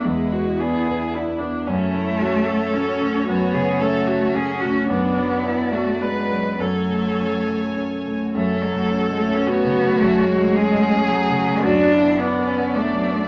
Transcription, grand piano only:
\new Staff \with { instrumentName = "Grand piano" } { \time 3/4 \key fis \minor \tempo 4 = 109 e,8 b8 d'8 b'8 d'8 b8 | fis,8 a8 cis'8 a'8 cis'8 a8 | fis,8 cis8 cis'8 a'8 cis'8 a8 | fis,8 fis8 d'8 fis'8 d'8 fis8 |
fis,8 a8 cis'8 a'8 cis'8 a8 | \tuplet 3/2 { fis,8 cis'8 a8 cis'8 a8 cis'8 a8 cis8 a8 } | \tuplet 3/2 { fis,8 cis'8 a8 cis'8 a8 cis'8 a8 cis8 a8 } | \tuplet 3/2 { fis,8 d'8 b8 d'8 b8 d'8 b8 fis8 b8 } | }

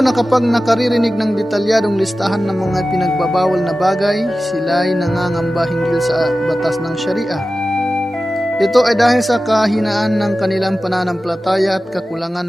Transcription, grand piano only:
\new Staff \with { instrumentName = "Grand piano" } { \time 3/4 \key d \major \tempo 4 = 74 << { a''16 d''16 a'16 d''16 e''16 d''16 a'16 d''16 a''16 cis''16 a'16 cis''16 | r2. | r2. | r2. |
r2. | } \\ { a,8 <a d'>8 <a d'>8 <a d'>8 a,8 <a cis'>8 | d,8 a8 fis'8 a'8 fis'8 d'8 | b,,8 b8 fis'8 d'8 fis'8 d'8 | g,8 b8 e'8 b'8 aes,8 <d' f'>8 |
a,8 a8 e'8 a'8 e'8 a8 | } >> }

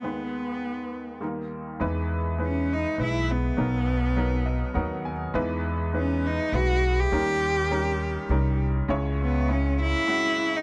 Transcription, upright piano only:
<<
  \new Staff \with { instrumentName = "Upright piano" } { \time 3/4 \key e \lydian \tempo 4 = 102 <gis b dis' b'>2 <g ais dis' ais'>4 | <gis dis' e' b'>8 r8 <gis dis' e' b'>8 r8 <gis dis' e' b'>8 r8 | <fis b dis' ais'>8 r8 <fis b dis' ais'>8 dis''8 <fis b dis' ais' fis''>8 gis''8 | <gis dis' e' b'>8 r8 <gis dis' e' b'>8 r8 <gis dis' e' b'>8 r8 |
<g cis' dis' ais'>8 r8 <g cis' dis' ais'>8 r8 <g cis' dis' ais'>8 r8 | <gis cis' e' cis''>8 r8 <gis cis' e' cis''>8 r8 <gis cis' e' fis'>8 r8 | }
  \new Staff \with { instrumentName = "Upright piano" } { \clef bass \time 3/4 \key e \lydian <dis, dis>2 <dis, dis>4 | <e, e>2. | <b,, b,>2. | <e, e>2. |
<dis, dis>2. | <cis, cis>2. | }
>>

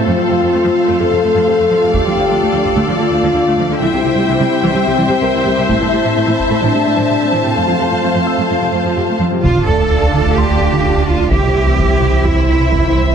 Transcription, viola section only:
\new Staff \with { instrumentName = "Viola section" } { \clef bass \time 4/4 \key d \minor \tempo 4 = 128 << { a'1 | a'1 | c''1~ | c''1 |
c''2.~ c''8 r8 | r1 | r1 | } \\ { a16 f16 c16 f16 a16 f16 r16 a16 f16 c16 a16 f16 c16 a16 f16 c16 | a16 f16 d16 f16 a16 f16 r16 a16 f16 d16 a16 f16 d16 a16 f16 d16 | e16 c16 c16 c16 e16 c16 r16 e16 c16 c16 e16 c16 c16 e16 c16 c16 | a16 e16 c16 e16 a16 e16 r16 a16 e16 c16 a16 e16 c16 a16 e16 c16 |
a16 f16 c16 f16 a16 f16 r16 a16 f16 c16 a16 f16 c16 a16 f16 c16 | d'1 | e'1 | } >> }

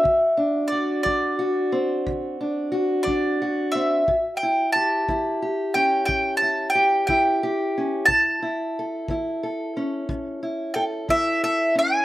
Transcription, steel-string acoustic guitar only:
\new Staff \with { instrumentName = "Steel-string acoustic guitar" } { \time 12/8 \key a \mixolydian \tempo 4. = 60 << { fis'8 d'8 fis'8 d'8 fis'8 c'4 d'8 fis'8 d'8 fis'8 c'8 | r8 e'8 g'8 e'8 g'8 cis'4 e'8 g'8 e'8 g'8 cis'8 | r8 e'8 a'8 e'8 a'8 cis'4 e'8 a'8 e'8 a'8 cis'8 | } \\ { d4 r8 fis4 r8 d4 r8 fis4 r8 | a,4 r8 e4 r8 a,4 r8 e4 r8 | a,4 r8 e4 r8 a,4 r8 e4 r8 | } >> }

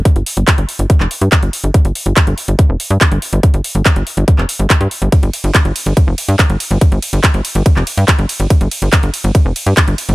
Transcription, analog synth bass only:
\new Staff \with { instrumentName = "Analog synth bass" } { \clef bass \time 4/4 \key f \mixolydian \tempo 4 = 142 r16 g,,16 r16 g,,16 r16 g,,16 r16 g,,16 r16 f,,16 r16 g,16 r16 g,,16 r16 g,,16 | r16 g,,16 r16 g,,16 r16 g,,16 r16 g,,16 r16 f,,16 r16 g,16 r16 g,,16 r16 g,,16 | r16 g,,16 r16 g,,16 r16 g,,16 r16 g,,16 r16 f,,16 r16 g,,16 r16 g,16 r16 g,,16 | r16 g,,16 r16 g,,16 r16 g,,16 r16 g,,16 r16 f,,16 r16 g,16 r16 g,,16 r16 g,,16 |
r16 g,,16 r16 g,,16 r16 g,,16 r16 g,,16 r16 f,,16 r16 g,16 r16 g,,16 r16 g,,16 | r16 g,,16 r16 g,,16 r16 g,,16 r16 g,,16 r16 f,,16 r16 g,16 r16 g,,16 r16 g,,16 | }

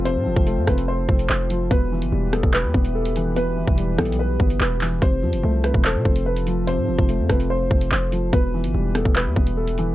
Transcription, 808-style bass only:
\new Staff \with { instrumentName = "808-style bass" } { \clef bass \time 4/4 \key e \phrygian \tempo 4 = 145 f,,16 a,16 f,,16 f,,8 f,16 f,,4 f,,8 f,,4 | e,,8. g,,16 e,,8. e,,8 e,16 e,,4.~ | e,,8. e,,8. b,,4 g,,8 e,,4 | f,,8 f,16 f,,16 c,8. e,,8 c16 f,,4.~ |
f,,16 a,16 f,,16 f,,8 f,16 f,,4 f,,8 f,,4 | e,,8. g,,16 e,,8. e,,8 e,16 e,,4. | }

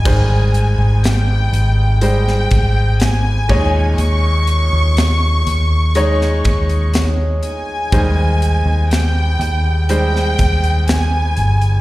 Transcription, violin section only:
\new Staff \with { instrumentName = "Violin section" } { \time 4/4 \key aes \major \tempo 4 = 61 aes''4 g''4 g''4 aes''4 | des'''2. r8 aes''8~ | aes''4 g''4 g''4 aes''4 | }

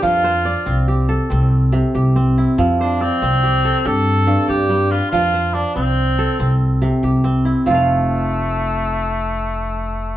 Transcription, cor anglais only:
\new Staff \with { instrumentName = "Cor anglais" } { \time 12/8 \key f \major \tempo 4. = 94 f'2 r1 | r8 d'8 c'2 a'4. g'4 f'8 | f'4 d'8 c'2 r2 r8 | a1. | }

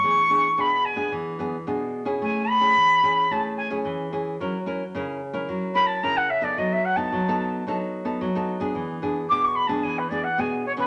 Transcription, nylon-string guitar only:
\new Staff \with { instrumentName = "Nylon-string guitar" } { \time 4/4 \key e \mixolydian \tempo 4 = 110 << { <b d' gis'>16 r16 <b d' gis'>16 r16 <b d' gis'>8. <b d' gis'>8. <b d' gis'>16 r16 <b d' gis'>8. <cis' e' gis'>16~ | <cis' e' gis'>8 r16 <cis' e' gis'>8. <cis' e' gis'>8 <cis' e' gis'>8. <cis' e' gis'>8. <cis' e' gis'>8 | <cis' e' ais'>16 r16 <cis' e' ais'>16 r16 <cis' e' ais'>8 r16 <cis' e' ais'>8. <cis' e' ais'>8 <cis' e' ais'>8 r16 <b dis' a'>16~ | <b dis' a'>8 r16 <b dis' a'>8 <b dis' a'>8. <b dis' a'>8. <b dis' a'>8 <b dis' a'>8 <b d' gis'>16~ |
<b d' gis'>8 <b d' gis'>8 <b d' gis'>8. <b d' gis'>8. <b d' gis'>16 r16 <b d' gis'>8 r16 <e b cis'>16 | } \\ { e4 b,4 e4 b,4 | a4 e4 a4 e4 | fis4 cis4 fis4 cis4 | fis4 fis4 fis4 fis4 |
e4 b,4 e4 b,4 | } >> }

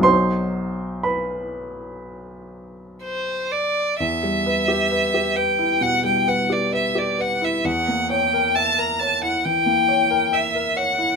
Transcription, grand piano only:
\new Staff \with { instrumentName = "Grand piano" } { \time 4/4 \key e \minor \tempo 4 = 66 << { <c'' c'''>4 <b' b''>2~ <b' b''>8 r8 | r1 | r1 | } \\ { <b,, fis dis' fis'>1 | e,16 g16 b'16 g'16 b'16 g'16 b'16 e'16 b,16 g16 b'16 g'16 b'16 g'16 b'16 e'16 | e,16 bes16 cis''16 bes'16 e''16 bes'16 cis''16 e'16 e16 bes16 cis''16 bes'16 e''16 bes'16 cis''16 e'16 | } >> }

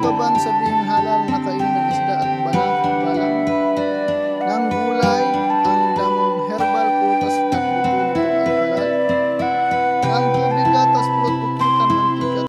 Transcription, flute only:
\new Staff \with { instrumentName = "Flute" } { \time 4/4 \key g \major \tempo 4 = 96 a''2~ a''8 g''4. | fis''4 e''4 d''4 fis''4 | g''8. a''8. b''8 r8 g''4. | fis''4 e''4 d''4 fis''4 |
g''8. a''8. b''8 r8 c'''4 r8 | }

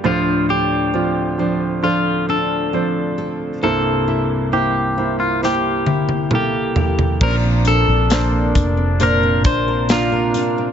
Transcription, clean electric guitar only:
\new Staff \with { instrumentName = "Clean electric guitar" } { \time 4/4 \key bes \lydian \tempo 4 = 67 f'8 g'4. f'8 a'4 r8 | a'4 g'8. f'16 g'4 g'4 | bes'8 a'4. bes'8 c''8 f'4 | }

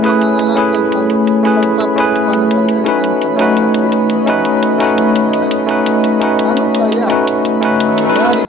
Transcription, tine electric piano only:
\new Staff \with { instrumentName = "Tine electric piano" } { \time 4/4 \key b \mixolydian \tempo 4 = 170 <a cis' e' gis' b'>4. <a cis' e' gis' b'>2~ <a cis' e' gis' b'>8 | <a cis' e' gis' b'>4. <a cis' e' gis' b'>2~ <a cis' e' gis' b'>8 | <a cis' dis' fis' b'>4. <a cis' dis' fis' b'>2~ <a cis' dis' fis' b'>8 | <a cis' dis' fis' b'>4. <a cis' dis' fis' b'>2~ <a cis' dis' fis' b'>8 |
<a cis' dis' fis' b'>4. <a cis' dis' fis' b'>2~ <a cis' dis' fis' b'>8 | <a cis' dis' fis' b'>4. <a cis' dis' fis' b'>4~ <a cis' dis' fis' b'>16 <a cis' dis' fis' b'>4~ <a cis' dis' fis' b'>16 | }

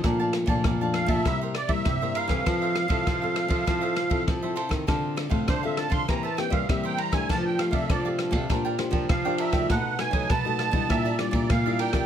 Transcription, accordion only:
\new Staff \with { instrumentName = "Accordion" } { \time 4/4 \key f \major \tempo 4 = 100 r4. f''16 e''16 e''8 d''16 e''8. f''8~ | f''2. r4 | \key d \minor r4 c''16 e''16 a''16 c'''16 bes''16 a''16 g''16 f''16 e''16 g''16 bes''16 gis''16 | a''16 g''16 f''16 e''16 d''8 r4. f''8 e''8 |
fis''8 gis''8 a''4 e''8 d''8 f''8 g''8 | }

